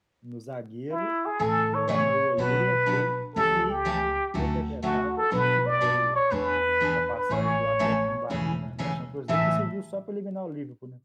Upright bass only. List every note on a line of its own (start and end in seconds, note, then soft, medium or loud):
1.40 2.18 A1 medium
2.37 3.16 B1 medium
3.36 4.14 C#2 medium
4.34 5.13 D2 medium
5.32 6.11 B1 medium
6.32 7.11 E2 medium
7.29 8.09 A1 medium
8.29 9.08 E1 medium
9.29 9.60 A1 medium